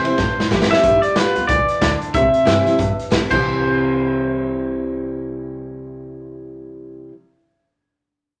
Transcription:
Already playing: steel-string acoustic guitar C3, clean electric guitar C5
0.04 steel-string acoustic guitar C4 E4, muted upright bass stroke, ride
0.18 steel-string acoustic guitar G2, upright bass A2, kick, snare
0.38 muted upright bass stroke, snare
0.51 upright bass A2, steel-string acoustic guitar E3 G3 C4 E4, kick, snare
0.62 snare
0.70 clean electric guitar E5, muted upright bass stroke, snare
0.83 upright bass G1, steel-string acoustic guitar G3, kick, closed hi-hat
1.02 clean electric guitar D5, closed hi-hat
1.16 upright bass G1, steel-string acoustic guitar G3 B3 F4, clean electric guitar B4, snare, closed hi-hat
1.36 upright bass D2, steel-string acoustic guitar B3 F4, closed hi-hat
1.47 upright bass C2, steel-string acoustic guitar E3, clean electric guitar D5, kick, closed hi-hat
1.69 closed hi-hat
1.81 upright bass D2, steel-string acoustic guitar D3, kick, snare, closed hi-hat
2.01 muted upright bass stroke, closed hi-hat
2.14 upright bass C2, steel-string acoustic guitar C3, clean electric guitar E5, kick, closed hi-hat
2.34 closed hi-hat
2.45 upright bass G2, steel-string acoustic guitar E3 G3 C4 E4, snare, closed hi-hat
2.66 steel-string acoustic guitar C4 E4, snare, closed hi-hat
2.79 steel-string acoustic guitar G2, upright bass G2, kick, closed hi-hat
2.98 muted upright bass stroke, closed hi-hat
3.10 upright bass A2, steel-string acoustic guitar E3 G3 C4 E4, kick, snare, closed hi-hat
3.30 upright bass C2, steel-string acoustic guitar C3 E3 G3 C4 E4, clean electric guitar C5, kick, crash

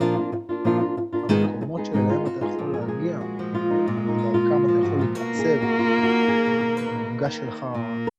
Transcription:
0.00 nylon-string guitar A#2 F3 A#3 D4 F4
0.16 nylon-string guitar A#3 D4 F4
0.32 muted nylon-string guitar stroke
0.49 nylon-string guitar A#3 D4 F4
0.64 nylon-string guitar A#2 F3 A#3 D4 F4
0.80 nylon-string guitar A#3 D4 F4
0.97 muted nylon-string guitar stroke
1.13 nylon-string guitar A#3 D4 F4
1.28 nylon-string guitar G#2 D#3 G#3 B3 D#4 G#4
1.45 nylon-string guitar G#3 B3 D#4 G#4
1.61 muted nylon-string guitar stroke
1.77 nylon-string guitar G#3 B3 D#4 G#4
1.93 nylon-string guitar G#2 D#3 G#3 B3 D#4 G#4
2.09 nylon-string guitar G#3 B3 D#4 F4 G#4
2.25 nylon-string guitar F#4, muted nylon-string guitar stroke
2.41 nylon-string guitar G#3 B3 D#4 F4 G#4
2.59 nylon-string guitar A#2 F3 A#3, cello G#3
2.74 nylon-string guitar G#4
2.81 nylon-string guitar A#4
2.88 nylon-string guitar G#4
3.21 nylon-string guitar F#4
3.39 nylon-string guitar F3
3.54 nylon-string guitar F4
3.71 nylon-string guitar D#4
3.86 nylon-string guitar A#2 F4
3.97 nylon-string guitar F4
4.04 nylon-string guitar A#3
4.08 nylon-string guitar D#4
4.18 nylon-string guitar F4
4.34 nylon-string guitar F4
4.68 nylon-string guitar F3
4.83 nylon-string guitar G#2 F#4
4.99 nylon-string guitar A#2 F4
5.15 nylon-string guitar B2 F#4, cello A#3
5.35 nylon-string guitar D#4
5.39 nylon-string guitar G#4
5.62 nylon-string guitar F#4
5.79 nylon-string guitar F4
5.98 nylon-string guitar D#3
6.03 nylon-string guitar F#4
6.28 nylon-string guitar G#4
6.46 nylon-string guitar B2
6.61 nylon-string guitar A#4
6.77 nylon-string guitar B4
6.95 nylon-string guitar D#4
7.26 nylon-string guitar D#3
7.74 nylon-string guitar A#2, cello A#3

